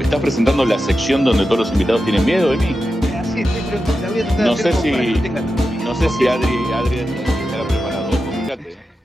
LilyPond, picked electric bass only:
\new Staff \with { instrumentName = "Picked electric bass" } { \clef bass \time 4/4 \key f \major \tempo 4 = 141 c,8. e,8 c16 r16 g,8. e,16 r16 g,8 f,8 | f,8. a,8 f16 r16 c,8. a,16 r16 c,8 a,8 | bes,,8. d,8 bes,16 r16 f,8. d,16 r16 g,,8 f,,8 | f,,8. a,,8 f,16 r16 c,8. a,,16 r16 c,8 c,8 |
c,8. e,8 c16 r16 g,8. e,16 r16 e,8 f,8 | }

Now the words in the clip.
¿Estás presentando la sección donde todos los invitados tienen miedo de mí? Eh, así estoy, pero la voy a tratar No de hacer como si- para que no tenga tanto miedo. No sé si Adri, Adri está- estará preparado. Ojo, fíjate.